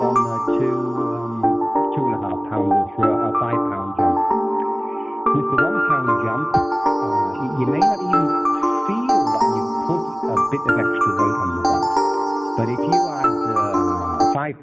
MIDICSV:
0, 0, Header, 1, 3, 480
1, 0, Start_track
1, 0, Key_signature, -1, "minor"
1, 0, Tempo, 638298
1, 357, Time_signature, 4, 2, 24, 8
1, 10795, End_track
2, 0, Start_track
2, 0, Title_t, "Synth bell"
2, 0, Program_c, 0, 98
2, 118, Note_on_c, 0, 86, 85
2, 203, Note_off_c, 0, 86, 0
2, 357, Note_on_c, 0, 89, 94
2, 442, Note_off_c, 0, 89, 0
2, 598, Note_on_c, 0, 86, 74
2, 682, Note_off_c, 0, 86, 0
2, 731, Note_on_c, 0, 84, 63
2, 797, Note_off_c, 0, 84, 0
2, 1078, Note_on_c, 0, 79, 77
2, 1162, Note_off_c, 0, 79, 0
2, 1212, Note_on_c, 0, 81, 68
2, 1278, Note_off_c, 0, 81, 0
2, 1319, Note_on_c, 0, 82, 87
2, 1670, Note_off_c, 0, 82, 0
2, 2037, Note_on_c, 0, 79, 77
2, 2122, Note_off_c, 0, 79, 0
2, 2277, Note_on_c, 0, 88, 99
2, 2362, Note_off_c, 0, 88, 0
2, 2516, Note_on_c, 0, 86, 75
2, 2601, Note_off_c, 0, 86, 0
2, 2653, Note_on_c, 0, 84, 74
2, 2719, Note_off_c, 0, 84, 0
2, 2997, Note_on_c, 0, 79, 71
2, 3082, Note_off_c, 0, 79, 0
2, 3132, Note_on_c, 0, 81, 71
2, 3199, Note_off_c, 0, 81, 0
2, 3238, Note_on_c, 0, 82, 81
2, 3589, Note_off_c, 0, 82, 0
2, 3958, Note_on_c, 0, 86, 83
2, 4042, Note_off_c, 0, 86, 0
2, 4198, Note_on_c, 0, 89, 99
2, 4283, Note_off_c, 0, 89, 0
2, 4439, Note_on_c, 0, 86, 75
2, 4523, Note_off_c, 0, 86, 0
2, 4574, Note_on_c, 0, 84, 68
2, 4640, Note_off_c, 0, 84, 0
2, 4917, Note_on_c, 0, 79, 80
2, 5002, Note_off_c, 0, 79, 0
2, 5052, Note_on_c, 0, 81, 69
2, 5118, Note_off_c, 0, 81, 0
2, 5158, Note_on_c, 0, 82, 84
2, 5509, Note_off_c, 0, 82, 0
2, 5877, Note_on_c, 0, 79, 79
2, 5962, Note_off_c, 0, 79, 0
2, 6115, Note_on_c, 0, 88, 107
2, 6201, Note_off_c, 0, 88, 0
2, 6356, Note_on_c, 0, 86, 73
2, 6441, Note_off_c, 0, 86, 0
2, 6488, Note_on_c, 0, 84, 76
2, 6556, Note_off_c, 0, 84, 0
2, 6836, Note_on_c, 0, 79, 72
2, 6921, Note_off_c, 0, 79, 0
2, 6969, Note_on_c, 0, 81, 74
2, 7037, Note_off_c, 0, 81, 0
2, 7073, Note_on_c, 0, 82, 81
2, 7427, Note_off_c, 0, 82, 0
2, 7796, Note_on_c, 0, 86, 76
2, 7881, Note_off_c, 0, 86, 0
2, 8037, Note_on_c, 0, 89, 105
2, 8122, Note_off_c, 0, 89, 0
2, 8278, Note_on_c, 0, 86, 77
2, 8363, Note_off_c, 0, 86, 0
2, 8414, Note_on_c, 0, 84, 68
2, 8480, Note_off_c, 0, 84, 0
2, 8758, Note_on_c, 0, 79, 80
2, 8843, Note_off_c, 0, 79, 0
2, 8893, Note_on_c, 0, 81, 73
2, 8959, Note_off_c, 0, 81, 0
2, 8998, Note_on_c, 0, 82, 89
2, 9349, Note_off_c, 0, 82, 0
2, 9718, Note_on_c, 0, 79, 79
2, 9803, Note_off_c, 0, 79, 0
2, 9957, Note_on_c, 0, 88, 107
2, 10042, Note_off_c, 0, 88, 0
2, 10198, Note_on_c, 0, 86, 78
2, 10283, Note_off_c, 0, 86, 0
2, 10332, Note_on_c, 0, 84, 76
2, 10398, Note_off_c, 0, 84, 0
2, 10679, Note_on_c, 0, 79, 76
2, 10763, Note_off_c, 0, 79, 0
2, 10795, End_track
3, 0, Start_track
3, 0, Title_t, "Synth stab"
3, 0, Program_c, 1, 62
3, 10, Note_on_c, 1, 58, 77
3, 12, Note_on_c, 1, 67, 72
3, 14, Note_on_c, 1, 69, 89
3, 131, Note_off_c, 1, 58, 0
3, 132, Note_off_c, 1, 67, 0
3, 133, Note_off_c, 1, 69, 0
3, 355, Note_on_c, 1, 62, 96
3, 357, Note_on_c, 1, 65, 86
3, 359, Note_on_c, 1, 69, 104
3, 698, Note_off_c, 1, 62, 0
3, 699, Note_off_c, 1, 65, 0
3, 700, Note_off_c, 1, 69, 0
3, 730, Note_on_c, 1, 62, 70
3, 732, Note_on_c, 1, 65, 68
3, 735, Note_on_c, 1, 69, 80
3, 851, Note_off_c, 1, 62, 0
3, 852, Note_off_c, 1, 65, 0
3, 854, Note_off_c, 1, 69, 0
3, 1076, Note_on_c, 1, 62, 76
3, 1079, Note_on_c, 1, 65, 70
3, 1081, Note_on_c, 1, 69, 82
3, 1223, Note_off_c, 1, 62, 0
3, 1224, Note_off_c, 1, 65, 0
3, 1225, Note_off_c, 1, 69, 0
3, 1316, Note_on_c, 1, 62, 97
3, 1317, Note_on_c, 1, 67, 83
3, 1321, Note_on_c, 1, 70, 102
3, 1877, Note_off_c, 1, 62, 0
3, 1878, Note_off_c, 1, 67, 0
3, 1879, Note_off_c, 1, 70, 0
3, 1928, Note_on_c, 1, 62, 74
3, 1930, Note_on_c, 1, 67, 65
3, 1933, Note_on_c, 1, 70, 86
3, 2050, Note_off_c, 1, 62, 0
3, 2051, Note_off_c, 1, 67, 0
3, 2053, Note_off_c, 1, 70, 0
3, 2275, Note_on_c, 1, 62, 96
3, 2277, Note_on_c, 1, 65, 91
3, 2279, Note_on_c, 1, 69, 101
3, 2618, Note_off_c, 1, 62, 0
3, 2619, Note_off_c, 1, 65, 0
3, 2620, Note_off_c, 1, 69, 0
3, 2649, Note_on_c, 1, 62, 76
3, 2652, Note_on_c, 1, 65, 70
3, 2653, Note_on_c, 1, 69, 83
3, 2771, Note_off_c, 1, 62, 0
3, 2772, Note_off_c, 1, 65, 0
3, 2773, Note_off_c, 1, 69, 0
3, 2995, Note_on_c, 1, 62, 74
3, 2996, Note_on_c, 1, 65, 67
3, 2999, Note_on_c, 1, 69, 81
3, 3142, Note_off_c, 1, 62, 0
3, 3143, Note_off_c, 1, 65, 0
3, 3144, Note_off_c, 1, 69, 0
3, 3236, Note_on_c, 1, 58, 95
3, 3237, Note_on_c, 1, 67, 86
3, 3240, Note_on_c, 1, 57, 106
3, 3906, Note_off_c, 1, 58, 0
3, 3906, Note_off_c, 1, 67, 0
3, 3908, Note_off_c, 1, 57, 0
3, 3952, Note_on_c, 1, 58, 75
3, 3955, Note_on_c, 1, 67, 72
3, 3957, Note_on_c, 1, 69, 81
3, 4101, Note_off_c, 1, 58, 0
3, 4102, Note_off_c, 1, 67, 0
3, 4103, Note_off_c, 1, 69, 0
3, 4193, Note_on_c, 1, 62, 97
3, 4195, Note_on_c, 1, 65, 90
3, 4197, Note_on_c, 1, 69, 105
3, 4537, Note_off_c, 1, 62, 0
3, 4538, Note_off_c, 1, 65, 0
3, 4539, Note_off_c, 1, 69, 0
3, 4567, Note_on_c, 1, 62, 77
3, 4571, Note_on_c, 1, 65, 69
3, 4572, Note_on_c, 1, 69, 83
3, 4690, Note_off_c, 1, 62, 0
3, 4692, Note_off_c, 1, 65, 0
3, 4692, Note_off_c, 1, 69, 0
3, 4915, Note_on_c, 1, 62, 73
3, 4916, Note_on_c, 1, 65, 65
3, 4920, Note_on_c, 1, 69, 84
3, 5062, Note_off_c, 1, 62, 0
3, 5063, Note_off_c, 1, 65, 0
3, 5064, Note_off_c, 1, 69, 0
3, 5153, Note_on_c, 1, 62, 94
3, 5155, Note_on_c, 1, 67, 89
3, 5157, Note_on_c, 1, 70, 101
3, 5716, Note_off_c, 1, 62, 0
3, 5717, Note_off_c, 1, 67, 0
3, 5718, Note_off_c, 1, 70, 0
3, 5769, Note_on_c, 1, 62, 77
3, 5771, Note_on_c, 1, 67, 69
3, 5772, Note_on_c, 1, 70, 82
3, 5890, Note_off_c, 1, 62, 0
3, 5892, Note_off_c, 1, 67, 0
3, 5892, Note_off_c, 1, 70, 0
3, 6114, Note_on_c, 1, 62, 96
3, 6116, Note_on_c, 1, 65, 86
3, 6118, Note_on_c, 1, 69, 106
3, 6458, Note_off_c, 1, 62, 0
3, 6459, Note_off_c, 1, 65, 0
3, 6460, Note_off_c, 1, 69, 0
3, 6488, Note_on_c, 1, 62, 78
3, 6490, Note_on_c, 1, 65, 70
3, 6493, Note_on_c, 1, 69, 86
3, 6610, Note_off_c, 1, 62, 0
3, 6611, Note_off_c, 1, 65, 0
3, 6612, Note_off_c, 1, 69, 0
3, 6834, Note_on_c, 1, 62, 75
3, 6837, Note_on_c, 1, 65, 68
3, 6839, Note_on_c, 1, 69, 81
3, 6982, Note_off_c, 1, 62, 0
3, 6983, Note_off_c, 1, 65, 0
3, 6984, Note_off_c, 1, 69, 0
3, 7077, Note_on_c, 1, 58, 95
3, 7079, Note_on_c, 1, 67, 88
3, 7081, Note_on_c, 1, 57, 106
3, 7637, Note_off_c, 1, 58, 0
3, 7638, Note_off_c, 1, 67, 0
3, 7639, Note_off_c, 1, 57, 0
3, 7690, Note_on_c, 1, 58, 73
3, 7693, Note_on_c, 1, 67, 68
3, 7694, Note_on_c, 1, 69, 83
3, 7811, Note_off_c, 1, 58, 0
3, 7813, Note_off_c, 1, 67, 0
3, 7813, Note_off_c, 1, 69, 0
3, 8037, Note_on_c, 1, 62, 100
3, 8039, Note_on_c, 1, 65, 90
3, 8041, Note_on_c, 1, 69, 105
3, 8379, Note_off_c, 1, 62, 0
3, 8380, Note_off_c, 1, 65, 0
3, 8381, Note_off_c, 1, 69, 0
3, 8409, Note_on_c, 1, 62, 74
3, 8411, Note_on_c, 1, 65, 68
3, 8414, Note_on_c, 1, 69, 87
3, 8531, Note_off_c, 1, 62, 0
3, 8532, Note_off_c, 1, 65, 0
3, 8533, Note_off_c, 1, 69, 0
3, 8755, Note_on_c, 1, 62, 74
3, 8756, Note_on_c, 1, 65, 70
3, 8759, Note_on_c, 1, 69, 82
3, 8902, Note_off_c, 1, 62, 0
3, 8903, Note_off_c, 1, 65, 0
3, 8904, Note_off_c, 1, 69, 0
3, 8993, Note_on_c, 1, 62, 97
3, 8996, Note_on_c, 1, 67, 90
3, 8998, Note_on_c, 1, 70, 104
3, 9556, Note_off_c, 1, 62, 0
3, 9557, Note_off_c, 1, 67, 0
3, 9558, Note_off_c, 1, 70, 0
3, 9610, Note_on_c, 1, 62, 78
3, 9613, Note_on_c, 1, 67, 74
3, 9614, Note_on_c, 1, 70, 84
3, 9731, Note_off_c, 1, 62, 0
3, 9732, Note_off_c, 1, 67, 0
3, 9733, Note_off_c, 1, 70, 0
3, 9954, Note_on_c, 1, 62, 98
3, 9956, Note_on_c, 1, 65, 90
3, 9959, Note_on_c, 1, 69, 110
3, 10298, Note_off_c, 1, 62, 0
3, 10299, Note_off_c, 1, 65, 0
3, 10300, Note_off_c, 1, 69, 0
3, 10329, Note_on_c, 1, 62, 75
3, 10331, Note_on_c, 1, 65, 71
3, 10334, Note_on_c, 1, 69, 84
3, 10451, Note_off_c, 1, 62, 0
3, 10452, Note_off_c, 1, 65, 0
3, 10453, Note_off_c, 1, 69, 0
3, 10675, Note_on_c, 1, 62, 77
3, 10678, Note_on_c, 1, 65, 69
3, 10681, Note_on_c, 1, 69, 84
3, 10795, Note_off_c, 1, 62, 0
3, 10795, Note_off_c, 1, 65, 0
3, 10795, Note_off_c, 1, 69, 0
3, 10795, End_track
0, 0, End_of_file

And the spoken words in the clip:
on uh, two um, two and a half pounders for a, a five pound jump. With the one pound jump, uh, you may not even feel that you've put a bit of extra weight on the bar. But if you add uh, five